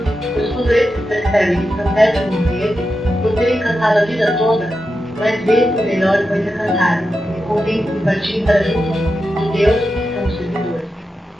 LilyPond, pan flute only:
\new Staff \with { instrumentName = "Pan flute" } { \time 2/4 \key e \dorian \tempo 4 = 100 a'16 b'8 r16 a'8. r16 | r4. d''16 b'16~ | b'16 a'16 b'4 r8 | r2 |
r2 | r2 | r2 | a'16 b'8 b'8 g'8 a'16 |
b'4. r8 | }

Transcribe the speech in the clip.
pois quando esses percebem que estão perto de morrer, por terem cantado a vida toda, mais vezes e melhor coisa cantarem, e contentes de partirem para junto Deus de que são os servidores.